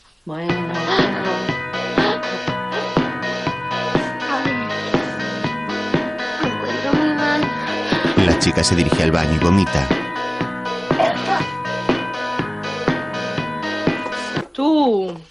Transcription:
0.50 0.92 B1 loud
0.50 2.47 B2 medium
0.50 1.48 B4 medium
0.50 kick loud
0.50 closed hi-hat medium
0.74 1.24 D#4 medium
0.74 open hi-hat medium
0.99 1.20 F#1 medium
0.99 1.73 B3 medium
0.99 kick medium
0.99 snare loud
0.99 closed hi-hat medium
1.24 1.45 B1 loud
1.24 1.98 D#4 soft
1.24 open hi-hat medium
1.48 1.69 F#1 medium
1.48 2.49 B4 medium
1.48 kick loud
1.48 closed hi-hat medium
1.73 2.15 B1 medium
1.73 2.23 B3 medium
1.73 open hi-hat medium
1.98 2.73 D#4 medium
1.98 kick loud
1.98 snare medium
1.98 closed hi-hat medium
2.23 2.97 B3 medium
2.23 open hi-hat medium
2.47 2.90 B1 loud
2.47 4.46 B2 medium
2.47 3.46 B4 medium
2.47 kick loud
2.47 closed hi-hat medium
2.72 3.22 D#4 medium
2.72 open hi-hat medium
2.97 3.18 F#1 medium
2.97 3.72 B3 medium
2.97 kick loud
2.97 snare loud
2.97 closed hi-hat medium
3.21 3.43 B1 medium
3.21 3.96 D#4 soft
3.21 open hi-hat medium
3.47 3.68 F#1 medium
3.47 4.46 B4 medium
3.47 kick loud
3.47 closed hi-hat medium
3.71 4.14 B1 medium
3.71 4.21 B3 medium
3.71 open hi-hat medium
3.95 4.70 D#4 medium
3.95 kick loud
3.95 snare medium
3.95 closed hi-hat medium
4.20 4.95 B3 medium
4.20 open hi-hat medium
4.45 4.88 G#1 loud
4.45 6.43 G#2 medium
4.45 5.44 B4 medium
4.45 kick loud
4.45 closed hi-hat medium
4.69 5.19 D#4 medium
4.69 open hi-hat medium
4.94 5.16 F#1 medium
4.94 5.69 B3 medium
4.94 kick medium
4.94 snare medium
4.94 closed hi-hat medium
5.19 5.40 B1 medium
5.19 5.94 D#4 soft
5.19 open hi-hat medium
5.44 5.66 D#2 medium
5.44 6.44 B4 medium
5.44 kick loud
5.44 closed hi-hat medium
5.68 6.11 G#2 medium
5.68 6.19 B3 medium
5.68 open hi-hat medium
5.94 6.69 D#4 medium
5.94 kick loud
5.94 snare loud
5.94 closed hi-hat medium
6.18 6.94 B3 medium
6.18 open hi-hat medium
6.43 6.86 G#1 loud
6.43 8.17 G#2 medium
6.43 7.43 B4 medium
6.43 kick loud
6.43 closed hi-hat medium
6.68 7.18 D#4 medium
6.68 open hi-hat medium
6.93 7.15 F#1 medium
6.93 7.68 B3 medium
6.93 kick medium
6.93 snare medium
6.93 closed hi-hat medium
7.18 7.39 B1 medium
7.18 7.93 D#4 medium
7.18 open hi-hat medium
7.42 7.64 D#2 medium
7.42 9.41 B4 medium
7.42 kick loud
7.42 closed hi-hat medium
7.67 8.10 G#2 medium
7.67 8.67 B3 medium
7.67 open hi-hat medium
7.92 8.92 D#4 medium
7.92 kick loud
7.92 snare medium
8.05 snare medium
8.17 8.38 B1 medium
8.17 8.42 B2 medium
8.17 snare medium
8.29 snare medium
8.42 8.84 B1 medium
8.42 10.40 B2 medium
8.42 kick medium
8.42 closed hi-hat medium
8.67 9.17 B3 medium
8.67 open hi-hat medium
8.92 9.13 F#1 medium
8.92 9.66 D#4 medium
8.92 kick loud
8.92 snare loud
8.92 closed hi-hat medium
9.16 9.37 B1 medium
9.16 10.15 B3 soft
9.16 open hi-hat medium
9.42 9.63 F#1 medium
9.42 9.91 B4 medium
9.42 kick loud
9.42 closed hi-hat medium
9.66 10.09 B1 medium
9.66 10.90 D#4 medium
9.66 open hi-hat medium
9.91 11.40 B4 medium
9.91 kick loud
9.91 snare medium
9.91 closed hi-hat medium
10.16 10.65 B3 medium
10.16 open hi-hat medium
10.41 10.83 B1 medium
10.41 12.39 B2 medium
10.41 kick loud
10.41 closed hi-hat medium
10.65 11.15 B3 medium
10.65 open hi-hat medium
10.90 11.11 F#1 medium
10.90 11.64 D#4 medium
10.90 kick medium
10.90 snare loud
10.90 closed hi-hat medium
11.15 11.36 B1 medium
11.15 12.14 B3 soft
11.15 open hi-hat medium
11.40 11.61 F#1 medium
11.40 11.89 B4 medium
11.40 kick loud
11.40 closed hi-hat medium
11.65 12.07 B1 medium
11.65 12.88 D#4 medium
11.65 open hi-hat medium
11.89 13.38 B4 medium
11.89 kick loud
11.89 snare medium
11.89 closed hi-hat medium
12.13 12.64 B3 medium
12.13 open hi-hat medium
12.39 12.81 G#1 medium
12.39 14.36 G#2 medium
12.39 kick loud
12.39 closed hi-hat medium
12.63 13.12 B3 medium
12.63 open hi-hat medium
12.88 13.10 F#1 medium
12.88 13.62 D#4 medium
12.88 kick loud
12.88 snare loud
12.88 closed hi-hat medium
13.12 13.34 B1 medium
13.12 14.11 B3 soft
13.12 open hi-hat medium
13.37 13.59 D#2 medium
13.37 13.86 B4 medium
13.37 kick loud
13.37 closed hi-hat medium
13.62 14.05 G#2 medium
13.62 14.41 D#4 medium
13.62 open hi-hat medium
13.87 14.41 B4 medium
13.87 kick loud
13.87 snare loud
13.87 closed hi-hat medium
14.12 14.41 B3 medium
14.12 open hi-hat medium
14.36 14.41 G#1 loud
14.36 14.41 G#2 medium
14.36 kick loud
14.36 closed hi-hat medium

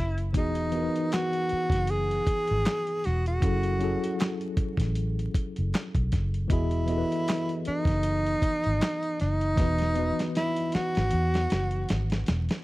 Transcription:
0.00 0.35 F#1 medium
0.00 0.32 E4 medium
0.18 closed hi-hat soft
0.33 0.87 E1 medium
0.33 0.69 E3 medium
0.33 0.70 B3 medium
0.33 0.70 D#4 medium
0.33 0.71 F#4 medium
0.33 kick loud
0.33 closed hi-hat medium
0.38 1.09 D#4 medium
0.38 0.71 G#4 medium
0.55 closed hi-hat soft
0.71 2.13 E3 medium
0.71 2.14 B3 medium
0.71 2.14 D#4 medium
0.71 2.15 F#4 medium
0.71 closed hi-hat medium
0.76 0.82 A#4 medium
0.83 2.19 B4 medium
0.96 closed hi-hat soft
1.12 1.92 F#4 medium
1.12 snare medium
1.12 clap medium
1.12 closed hi-hat medium
1.33 closed hi-hat soft
1.49 muted fingered electric bass stroke soft
1.49 closed hi-hat medium
1.70 2.19 F#1 medium
1.70 kick medium
1.70 closed hi-hat soft
1.74 snare soft
1.87 3.07 G#4 loud
1.87 closed hi-hat medium
2.11 closed hi-hat soft
2.27 muted fingered electric bass stroke soft
2.27 kick medium
2.27 closed hi-hat medium
2.48 2.64 G#1 medium
2.48 closed hi-hat soft
2.65 snare medium
2.65 clap medium
2.65 closed hi-hat medium
2.87 closed hi-hat soft
3.04 3.39 E1 medium
3.04 3.27 F#4 medium
3.04 snare soft
3.04 closed hi-hat medium
3.26 4.38 F#4 medium
3.26 closed hi-hat soft
3.40 3.95 F#1 loud
3.40 3.77 F#3 medium
3.40 3.77 C#4 medium
3.40 3.78 E4 medium
3.40 3.78 G#4 medium
3.40 kick loud
3.40 closed hi-hat medium
3.45 3.79 A4 medium
3.63 closed hi-hat medium
3.79 5.21 F#3 medium
3.79 5.21 C#4 medium
3.79 5.22 E4 medium
3.79 5.23 G#4 medium
3.79 closed hi-hat medium
3.84 5.23 A4 medium
4.04 closed hi-hat soft
4.20 snare medium
4.20 clap medium
4.20 closed hi-hat medium
4.41 closed hi-hat soft
4.57 muted fingered electric bass stroke soft
4.57 kick medium
4.57 closed hi-hat medium
4.77 5.27 A1 medium
4.77 kick medium
4.77 closed hi-hat soft
4.82 snare soft
4.95 closed hi-hat medium
5.19 closed hi-hat soft
5.34 muted fingered electric bass stroke soft
5.34 kick medium
5.34 closed hi-hat medium
5.56 5.72 F#1 medium
5.56 closed hi-hat soft
5.74 snare medium
5.74 clap medium
5.74 closed hi-hat medium
5.95 6.10 B1 medium
5.95 kick medium
5.95 closed hi-hat soft
6.12 6.46 F#1 medium
6.12 kick medium
6.12 snare soft
6.12 closed hi-hat medium
6.34 closed hi-hat soft
6.48 7.03 E1 loud
6.48 6.84 E3 medium
6.48 6.85 B3 medium
6.48 7.62 E4 medium
6.48 6.86 F#4 medium
6.48 6.85 D#5 medium
6.48 kick loud
6.48 closed hi-hat medium
6.53 6.87 G#4 medium
6.71 closed hi-hat soft
6.86 8.28 E3 medium
6.86 8.29 B3 medium
6.86 8.30 F#4 medium
6.86 8.30 D#5 medium
6.86 closed hi-hat medium
6.91 6.97 A4 medium
6.98 8.34 B4 medium
7.12 closed hi-hat soft
7.28 snare medium
7.28 clap medium
7.28 closed hi-hat medium
7.49 closed hi-hat soft
7.65 9.16 D#4 medium
7.65 muted fingered electric bass stroke soft
7.65 closed hi-hat soft
7.85 8.35 F#1 medium
7.85 kick medium
7.85 snare soft
7.85 closed hi-hat soft
8.03 closed hi-hat medium
8.27 closed hi-hat soft
8.42 muted fingered electric bass stroke soft
8.42 kick medium
8.42 closed hi-hat medium
8.64 8.80 G#1 medium
8.64 closed hi-hat soft
8.81 snare medium
8.81 clap medium
8.81 closed hi-hat medium
9.03 closed hi-hat soft
9.20 9.54 F#1 medium
9.20 10.31 D#4 loud
9.20 snare soft
9.20 closed hi-hat medium
9.41 closed hi-hat soft
9.55 10.11 E1 loud
9.55 9.92 E3 medium
9.55 9.92 B3 medium
9.55 9.93 D#4 medium
9.55 9.94 F#4 medium
9.55 kick loud
9.55 closed hi-hat medium
9.60 9.94 B4 medium
9.60 snare medium
9.78 snare soft
9.78 closed hi-hat soft
9.94 11.36 E3 medium
9.94 11.37 B3 medium
9.94 11.38 F#4 medium
9.94 11.37 D#5 medium
9.94 closed hi-hat medium
9.99 11.39 B4 medium
10.19 snare medium
10.19 closed hi-hat soft
10.35 10.76 E4 medium
10.35 snare medium
10.35 closed hi-hat medium
10.56 closed hi-hat soft
10.72 12.28 F#4 loud
10.72 muted fingered electric bass stroke soft
10.72 snare medium
10.72 closed hi-hat medium
10.95 11.11 G#1 medium
10.95 snare medium
10.95 closed hi-hat soft
11.11 11.46 E2 loud
11.11 closed hi-hat medium
11.34 snare medium
11.34 closed hi-hat soft
11.50 11.84 F#1 medium
11.50 snare medium
11.50 closed hi-hat medium
11.71 closed hi-hat soft
11.89 12.23 G#1 medium
11.89 snare medium
11.89 closed hi-hat medium
12.10 snare medium
12.10 closed hi-hat soft
12.26 12.47 E1 medium
12.26 snare medium
12.26 closed hi-hat medium
12.49 snare medium
12.49 closed hi-hat soft

